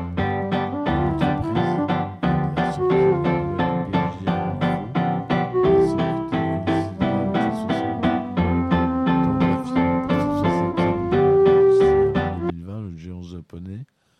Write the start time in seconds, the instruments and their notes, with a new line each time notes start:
Already playing: upright bass F2
0.17 upright bass G2, hollow-body jazz guitar D3 G3 B3 D4 G4
0.39 duduk G3
0.52 hollow-body jazz guitar D3 G3 B3 D4 G4, duduk B3
0.73 duduk D4
0.86 upright bass D2, hollow-body jazz guitar D3 G3 B3 D4 G4, duduk E4
0.98 duduk F4
1.10 duduk E4
1.21 hollow-body jazz guitar D3 G3 B3 D4 G4, duduk D4
1.42 duduk E4
1.55 upright bass G2, hollow-body jazz guitar D3 F3 B3 D4 G4, duduk F4
1.77 duduk D4
1.88 hollow-body jazz guitar D3 F3 B3 D4 G4
2.23 upright bass D2, hollow-body jazz guitar D3 F3 B3 D4 G4
2.57 hollow-body jazz guitar D3 F3 B3 D4 G4
2.78 duduk F#4
2.90 upright bass D2, hollow-body jazz guitar D3 F3 C4 D4 A4, duduk G4
3.13 duduk F4
3.24 hollow-body jazz guitar D3 F3 C4 D4 A4
3.59 upright bass B1, hollow-body jazz guitar D3 F3 C4 D4 A4
3.93 upright bass A1, hollow-body jazz guitar D3 F3 C4 D4 A4
4.27 upright bass G1, hollow-body jazz guitar D3 F3 B3 D4 G4
4.61 hollow-body jazz guitar D3 F3 B3 D4 G4
4.95 upright bass A1, hollow-body jazz guitar D3 F3 B3 D4 G4
5.30 upright bass B1, hollow-body jazz guitar D3 F3 B3 D4 G4
5.53 duduk F#4
5.63 upright bass C2, hollow-body jazz guitar C3 E3 A3 E4 G4, duduk G4
5.86 duduk E4
5.98 hollow-body jazz guitar C3 E3 A3 E4 G4
6.32 upright bass G2, hollow-body jazz guitar C3 E3 A3 E4 G4
6.67 hollow-body jazz guitar C3 E3 A3 E4 G4
6.91 duduk G3
7.01 upright bass C3, hollow-body jazz guitar C3 G3 B3 E4 G4
7.34 upright bass B2, hollow-body jazz guitar C3 G3 B3 E4 G4, duduk A3
7.57 muted upright bass stroke
7.69 upright bass A2, hollow-body jazz guitar C3 G3 B3 E4 G4, duduk B3
7.98 duduk A#3
8.03 upright bass G2, hollow-body jazz guitar C3 G3 B3 E4 G4, duduk B3
8.37 upright bass F2, hollow-body jazz guitar F3 G3 C4 F4 A4, duduk C4
8.71 upright bass E2, hollow-body jazz guitar F3 G3 C4 F4 A4
9.06 upright bass D2, hollow-body jazz guitar F3 G3 C4 F4 A4
9.40 upright bass C2, hollow-body jazz guitar F3 G3 C4 F4 A4
9.63 duduk C4, muted upright bass stroke
9.75 upright bass F1, hollow-body jazz guitar F3 C4 D4 A4
9.98 muted upright bass stroke
10.09 upright bass G1, hollow-body jazz guitar F3 C4 D4 A4, duduk D4
10.44 upright bass A1, hollow-body jazz guitar F3 C4 D4 A4, duduk F4
10.73 duduk E4
10.77 upright bass G#1, hollow-body jazz guitar F3 C4 D4 A4, duduk F4
11.12 upright bass G1, hollow-body jazz guitar D3 G3 B3 D4 G4, duduk G4
11.33 muted upright bass stroke
11.45 upright bass B1, hollow-body jazz guitar D3 G3 B3 D4 G4
11.80 upright bass D2, hollow-body jazz guitar D3 G3 B3 D4 G4
12.15 upright bass F2, hollow-body jazz guitar D3 G3 B3 D4 G4
12.36 duduk F4